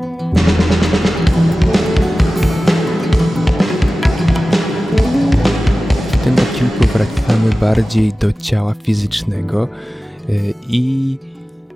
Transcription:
0.36 snare
0.47 snare
0.59 snare
0.70 snare
0.81 snare
0.93 snare
1.05 snare
1.27 kick, open hi-hat
1.62 kick
1.73 snare, open hi-hat
1.97 kick
2.20 kick, open hi-hat
2.43 kick
2.67 snare, open hi-hat
3.13 kick, open hi-hat
3.48 kick
3.59 snare, open hi-hat
3.82 kick
4.05 kick, open hi-hat
4.29 kick
4.52 snare, open hi-hat
4.98 kick, open hi-hat
5.32 kick
5.44 snare, open hi-hat
5.67 kick
5.90 kick, open hi-hat
6.13 kick
6.36 snare, open hi-hat
6.82 kick, open hi-hat
7.17 kick
7.29 snare, open hi-hat
7.52 kick
7.75 kick, open hi-hat
7.98 kick
8.23 snare
8.34 snare
8.46 snare
8.58 snare

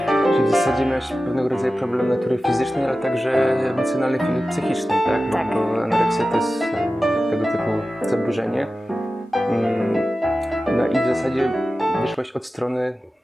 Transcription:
Already playing: A1
0.08 D4 G4 A4 D5
0.22 E3 F3 G3 C4 D4 G4 A4 C5
0.52 F4 C5 D5 F5
0.67 D2
1.10 F3 C4 D4
1.53 G2
1.98 F3 G3 A3 B3
2.44 C2 E3 G4 G5
2.74 F4 F5
2.88 A3 C4 E4
3.04 E4 E5
3.33 G1 G2 E4 E5
3.76 A3 C4 D4 E4 D5
4.19 F2 D#4 D#5
4.48 F4 F5
4.62 G3 A3 D4 D#4 F4
4.90 A4 A5
5.05 C2 C3
5.48 G3 A3 D4 D#4 F4
5.90 A#1 A4 A5
6.20 A#4 A#5
6.31 A3 A#3 D4 A#4 A#5
6.61 E4 E5
6.74 F1 A2 F4 F5
7.02 D4 D5
7.15 A3 A#3 D4
7.44 E4 E5
7.59 A1
8.01 G3 A3 B3 C4 D4
8.46 G#2
8.89 G#3 A#3 C4 F#4
9.33 G2 B3 G4 G5
9.63 F4 F5
9.79 G3 A3 B3 E4
9.94 E4 E5
10.22 D2 E4 E5
10.51 E4 E5
10.66 G3 A3 B3 D4 E4 D5
10.94 E4 E5
11.10 E2
11.39 F#4 F#5
11.53 G3 D4 E4
11.80 A4 A5
11.94 A1

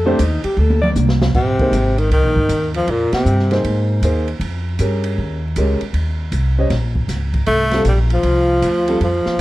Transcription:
Already playing: F2
0.05 A3 C4 D4 G4 C5
0.19 D#2 D#4, hi-hat pedal, ride
0.44 G4, muted upright bass stroke, ride
0.57 D2 A4
0.70 high tom
0.82 D5, mid tom
0.96 C2, hi-hat pedal, high tom
1.09 snare
1.22 snare
1.34 A#1 C3 C4, kick, crash
1.59 A#3 D#4 G#4 C5, muted upright bass stroke, kick, ride
1.71 G#1, hi-hat pedal, ride
1.97 D#3 D#4, ride
2.09 C2 D#3 D#4, ride
2.23 A#1
2.36 G#1, kick
2.49 D#2, hi-hat pedal, ride
2.74 F3 F4, ride
2.87 F2 A#2 A#3, ride
3.12 C3 C4, muted upright bass stroke, snare, ride
3.25 G2, hi-hat pedal
3.39 snare
3.51 A#3 D#4 G#4 C5, snare, ride
3.64 G#2, ride
4.02 D#2 A#3 D#4 G#4 C5, hi-hat pedal, ride
4.28 ride
4.40 F2, ride
4.79 G2 C#4 G4 G#4 A#4, hi-hat pedal, ride
5.04 ride
5.18 D#2
5.56 C#2 G#3 C#4 G4 A#4, hi-hat pedal, ride
5.81 muted upright bass stroke, ride
5.93 D#2, ride
6.32 C2, hi-hat pedal, ride
6.58 C#4 G4 C5 D#5
6.70 A#1, snare, ride
6.95 kick
7.08 C#2, snare, hi-hat pedal, ride
7.34 kick, ride
7.46 C2 A3 A4, ride
7.71 G3 C4 F4 A4, snare, ride
7.85 A#1 G3 G4, hi-hat pedal, ride
8.10 F3 F4, ride
8.23 C2, ride
8.62 D2, hi-hat pedal, ride
8.88 G3 C4 F4 A4, ride
9.00 F2 F3 F4, ride
9.26 muted upright bass stroke, snare

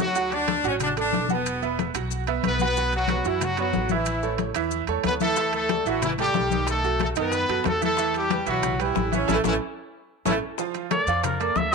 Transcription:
Already playing: D2
0.00 F#3 F#4 F#5
0.15 F#3 F#4 F#5, high conga, maracas
0.32 D4 D5, high conga, high timbale, maracas
0.48 A3 A4 D5, high conga, high timbale, low timbale, maracas
0.64 A1 F#3 C#4 F#4 C#5 F#5, high conga, maracas
0.80 D4 D5, high conga, low conga, high timbale, maracas
0.97 A3 D4 A4 D5, high conga, high timbale, maracas
1.13 E1, high conga, low timbale, maracas
1.29 F#3 B3 F#4 B4 F#5, high conga, maracas
1.46 high conga, high timbale, maracas
1.62 B3 B4 E5, high conga, maracas
1.79 high conga, high timbale, low timbale, maracas
1.94 B1 F#3 F#4 F#5, high conga, high timbale, maracas
2.11 high conga, maracas
2.27 B3 B4 E5, high conga, high timbale, maracas
2.43 B1 B3 B4, high conga, high timbale, low timbale, maracas
2.59 F#3 B3 F#4 B4 F#5, high conga, maracas
2.76 F#3 F#4 F#5, high conga, maracas
2.92 F#3 F#4, high conga, high timbale, maracas
3.08 B3 B4 C#5, high conga, high timbale, low timbale, maracas
3.25 F#2 E3 F#3 E4 F#4 F#5, high conga, maracas
3.41 F#3 F#4, high conga, low conga, high timbale, maracas
3.57 F#3 B3 F#4 B4 C#5, high conga, high timbale, maracas
3.73 A1, high conga, low timbale, maracas
3.89 E3 E4 E5, high conga, maracas
4.06 high conga, high timbale, maracas
4.23 A3 A4 C#5, high conga, maracas
4.38 high conga, high timbale, low timbale, maracas
4.54 E2 E3 E4 E5, high conga, high timbale, maracas
4.71 high conga, maracas
4.87 E2 A3 A4 C#5, high conga, high timbale, maracas
5.04 D2 B3 B4, high conga, high timbale, low timbale, maracas
5.20 E3 A3 E4 A4 E5, high conga, maracas
5.36 E3 E4 E5, high bongo, high conga, maracas
5.53 A3 A4, high conga, high timbale, maracas
5.69 A3 A4 D5, high bongo, high conga, high timbale, low timbale, maracas
5.85 A1 E3 F#3 E4 F#4 E5, high conga, maracas
6.02 E3 E4, high bongo, high conga, low conga, high timbale, maracas
6.18 G3 A3 G4 A4 D5, high conga, low conga, high timbale, maracas
6.34 B1, high bongo, low bongo, high conga, low timbale, maracas
6.50 D#3 D#4 D#5, high conga, maracas
6.67 A3 A4, high bongo, high timbale, maracas
6.83 F#3 F#4 A4, high conga, maracas
6.99 A3 A4, high bongo, high conga, high timbale, low timbale, maracas
7.15 F#2 D#3 B3 D#4 B4 D#5, high bongo, high conga, high timbale, maracas
7.32 high bongo, high conga, maracas
7.48 F#2 F#3 F#4 A4, high bongo, high conga, high timbale, maracas
7.64 E2 A3 A4, high bongo, low bongo, high conga, high timbale, low timbale, maracas
7.81 E3 A3 E4 A4 E5, high bongo, high conga, maracas
7.97 E3 E4 E5, high bongo, high conga, maracas
8.14 G3 G4, high conga, high timbale, maracas
8.30 G3 G4 B4, high bongo, high conga, high timbale, low timbale, maracas
8.46 B1 E3 F#3 E4 F#4 E5, high conga, maracas
8.63 high bongo, high conga, low conga, high timbale, maracas
8.79 E3 G3 E4 G4 B4, high conga, high timbale, maracas
8.95 A1, high bongo, low bongo, high conga, low timbale, maracas
9.12 E3 C#4 E4 C#5 E5, high conga, maracas
9.28 A1 E3 A3 C#4 E4 A4, high bongo, high conga, high timbale, maracas
9.44 A1 E3 A3 C#4 E4 A4, high bongo, high conga, high timbale, maracas
10.25 A1 E3 A3 C#4 E4 A4, high bongo, high conga, high timbale, maracas
10.58 F3 F4 F5, high bongo, high conga, maracas
10.74 high bongo, high conga, high timbale, maracas
10.91 A3 A4 A#4 D5, high bongo, high conga, high timbale, low timbale, maracas
11.07 F2 F3 F4 F5, high conga, maracas
11.23 A#4, high bongo, high conga, low conga, high timbale, maracas
11.40 A#3 A4 A#4 D5, high bongo, high conga, high timbale, maracas
11.55 D2 E5, high bongo, low bongo, high conga, low timbale, maracas

